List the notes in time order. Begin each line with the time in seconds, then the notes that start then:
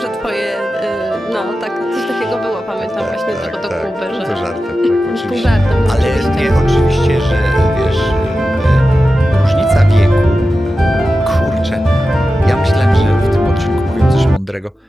0.05 C3 E3 G3 C4 E4 A4
0.19 A#4
0.26 G3 C4 E4
0.31 E3 G3 C4 E4 C5
0.52 A#4
0.59 C5
0.73 E3 G3 C4 E4 E5
0.86 E3 G3 C4 E4 C5
0.99 E3 G3 C4 E5
1.03 E4
1.10 G2 D3 F3 D5 E5
1.14 A#3 D4 F4
1.33 F3 A#3 D4 F4 C5
1.38 F3 A#3 D4 A#4
1.43 F4
1.52 A4
1.65 G4
1.80 F3 A#3 D4 F4 A#4
1.92 F3 A#3 D4 G4
1.96 F4
2.07 F3 A#3 D4 F4 G4
2.20 A2 E3 A3 C4 E4 A4
2.35 G4
2.41 A3 C4 E4
2.46 E3 A3 C4 E4 A4
2.67 A#4
2.73 A4
2.87 E3 A3 C4 E4 D5
2.99 E3 A3 C4 E4 C5
3.15 E3 A3 C4 E4 C5
3.27 C3 E3 G3 D4 E4 D5
3.48 G3 D4 E4 C5
3.54 E3 G3 D4 E4 A#4
3.69 A4
3.80 G4
3.94 E3 G3 D4 E4 A#4
4.06 E3 G3 G4
4.10 D4 E4
4.20 E3 G3 D4 G4
4.24 E4
4.33 G2 D3 F3 A#3 D4 F4
4.48 G4
4.55 F3 A#3 D4 F4
4.62 F3 A#3 D4 F4 A#4
4.77 A#4
4.89 G4
5.02 F3 A#3 D4 F4
5.14 F3 A#3 D4 F4
5.30 F3 A#3 D4 F4
5.42 G1 G3 A#3 D4 G4 D5, bodhran
5.59 G4, bodhran
5.64 A#3 C4 D4 C5, bodhran
5.69 G3 A#3 D4 G4 A#4, bodhran
5.85 A3 A4, bodhran
5.93 D2 G4, bodhran
5.98 G3 G4, bodhran
6.11 D2 G3 A#3 D4 G4 A#4, bodhran
6.22 G3 A#3 D4 G4, bodhran
6.36 G3 A#3 D4 G4, bodhran
6.48 F1 F3 A3 C4 F4 A4, bodhran
6.65 G3 G4, bodhran
6.69 A3 C4 F4, bodhran
6.75 F3 A3 C4 F4 A4, bodhran
6.92 bodhran
6.97 A#3 A#4, bodhran
7.03 C2 A3 A4, bodhran
7.15 C2 F3 A3 C4 F4 D5
7.20 D4, bodhran
7.28 F3 A3 C4 D4 F4 C5, bodhran
7.42 F3 C5
7.46 A3 C4 F4, bodhran
7.54 A1 A2 E3 C4 A4, bodhran
7.58 A3 E4
7.76 G3 A3 C4 E4 G4
7.82 E3 A3 C4 E4 A4, bodhran
7.96 C4 C5, bodhran
8.06 bodhran
8.10 E2 A3 A4, bodhran
8.24 E2 E3 A3 C4 E4 A4, bodhran
8.36 E3 A3 C4 E4 C5, bodhran
8.52 E3 A3 C4 E4, bodhran
8.57 D4 D5
8.64 C2 C3 E3 G3 C4 E4 C5, bodhran
8.77 A#3 A#4, bodhran
8.86 G3 C4 E4 A4 A#4
8.90 E3 G3 A3 C4 E4 A4, bodhran
9.04 A#3 A#4, bodhran
9.13 C5, bodhran
9.18 G2 C4 C5, bodhran
9.31 G2 E3 G3 C4 D4 E4 D5, bodhran
9.43 E3 G3 C4 E4 E5, bodhran
9.58 E3 G3 C4 E4, bodhran
9.69 G1 G2 D3 F3 A#3 D4 F4 F5, bodhran
9.77 F4
9.82 F4
9.86 F4, bodhran
9.90 F3 A#3 D4 E4 E5, bodhran
9.96 F3 A#3 D4 F4 D5, bodhran
10.10 C4 C5, bodhran
10.18 bodhran
10.23 D2 A#3 A#4, bodhran
10.38 D2 F3 A#3 D4 F4, bodhran
10.50 F3 A#3 D4 F4, bodhran
10.65 F3 A#3 D4 F4, bodhran
10.77 A1 A2 E3 A3 C4 E4 G4 G5, bodhran
10.94 F5, bodhran
10.98 A3 C4 E4 F4 F5, bodhran
11.03 A3 C4 E4 E5, bodhran
11.20 D4 D5, bodhran
11.28 E2 C4 C5, bodhran
11.33 C5, bodhran
11.45 E2 E3 A3 C4 E4, bodhran
11.58 E3 A3 C4 E4, bodhran
11.72 E3 A3 C4 E4, bodhran
11.84 C2 C3 E3 G3 D4 E4 D5, bodhran
12.00 bodhran
12.05 G3 C4 D4 E4 C5, bodhran
12.11 E3 G3 A#3 D4 E4 A#4, bodhran
12.27 A3 A4, bodhran
12.34 bodhran
12.39 G2 G3 G4, bodhran
12.51 G2 E3 G3 A#3 D4 E4 A#4, bodhran
12.55 A#4
12.64 E3 G3 D4 E4 G4, bodhran
12.68 G4
12.78 E3 G3 D4 E4 G4, bodhran
12.91 G1 G2 D3 F3 A3 A#3 D4 F4 A4, bodhran
13.07 G3 G4, bodhran
13.12 F3 A#3 D4 F4, bodhran
13.17 F3 G3 A#3 D4 F4 G4, bodhran
13.35 F3 F4, bodhran
13.41 bodhran
13.45 D2 G3 G4, bodhran
13.59 D2 F3 A#3 D4 F4, bodhran
13.71 F3 A#3 D4 F4, bodhran
13.86 F3 A#3 D4 F4, bodhran
13.99 C2 C3 E3 G3 C4 D4, bodhran
14.14 E3 E4, bodhran
14.21 E3 E4, bodhran
14.26 D3 G3 C4 D4, bodhran